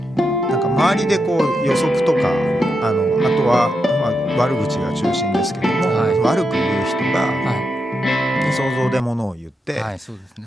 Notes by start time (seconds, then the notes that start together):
Already playing: C2
0.17 D2 F4
0.43 A4
0.49 G4
0.65 D2
0.78 F3 C4 E4 G4 A4
1.08 A1
1.39 C5
1.56 D2
1.68 F3 C4 E4 G4 B4
2.14 D2 F3 C4 E4
2.19 G4
2.60 D2 A4
3.07 D2
3.18 F3 C4 E4
3.23 A4
3.51 A1 C5
3.84 D5
3.98 D2
4.25 F3 C4 E4
4.31 A4
4.59 D2
5.03 C2 F4
5.34 G4
5.50 C2
5.62 G3 C4 E4 A4
5.93 G1
6.24 E4
6.40 C2
6.52 G3 C4 E4 A4
6.99 C2 G3 C4 E4
7.04 A4
7.44 C2
7.92 C2
8.03 G3 C4 E4
8.08 C5
8.36 G1
8.82 C2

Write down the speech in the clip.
なんか周りでこう予測とかあのあとは、まあ、悪口が中心ですけども、はい、悪く言う人が、はい、想像でものを言って、はいそうですね。